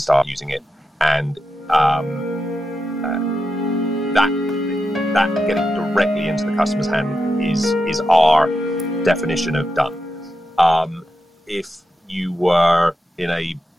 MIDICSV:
0, 0, Header, 1, 3, 480
1, 0, Start_track
1, 0, Tempo, 500000
1, 12254, End_track
2, 0, Start_track
2, 0, Title_t, "Felt piano"
2, 0, Program_c, 0, 0
2, 4753, Note_on_c, 0, 73, 91
2, 5147, Note_on_c, 0, 75, 97
2, 5165, Note_off_c, 0, 73, 0
2, 5345, Note_on_c, 0, 77, 106
2, 5356, Note_off_c, 0, 75, 0
2, 5738, Note_on_c, 0, 75, 93
2, 5757, Note_off_c, 0, 77, 0
2, 7087, Note_off_c, 0, 75, 0
2, 7328, Note_on_c, 0, 70, 83
2, 10356, Note_off_c, 0, 70, 0
2, 12254, End_track
3, 0, Start_track
3, 0, Title_t, "Ambient pad"
3, 0, Program_c, 1, 92
3, 1015, Note_on_c, 1, 61, 74
3, 1016, Note_on_c, 1, 53, 81
3, 1016, Note_on_c, 1, 58, 73
3, 1016, Note_on_c, 1, 70, 90
3, 2578, Note_off_c, 1, 53, 0
3, 2578, Note_off_c, 1, 70, 0
3, 2595, Note_on_c, 1, 54, 78
3, 2595, Note_on_c, 1, 68, 91
3, 4141, Note_off_c, 1, 58, 0
3, 4157, Note_off_c, 1, 54, 0
3, 4172, Note_on_c, 1, 54, 77
3, 4173, Note_on_c, 1, 56, 74
3, 5712, Note_off_c, 1, 61, 0
3, 5735, Note_off_c, 1, 54, 0
3, 5748, Note_on_c, 1, 59, 75
3, 5749, Note_on_c, 1, 51, 78
3, 7291, Note_off_c, 1, 68, 0
3, 7297, Note_off_c, 1, 56, 0
3, 7312, Note_off_c, 1, 51, 0
3, 7312, Note_off_c, 1, 59, 0
3, 7330, Note_on_c, 1, 53, 83
3, 7330, Note_on_c, 1, 58, 74
3, 7330, Note_on_c, 1, 61, 75
3, 7330, Note_on_c, 1, 70, 89
3, 10358, Note_off_c, 1, 53, 0
3, 10358, Note_off_c, 1, 58, 0
3, 10358, Note_off_c, 1, 61, 0
3, 10358, Note_off_c, 1, 70, 0
3, 12254, End_track
0, 0, End_of_file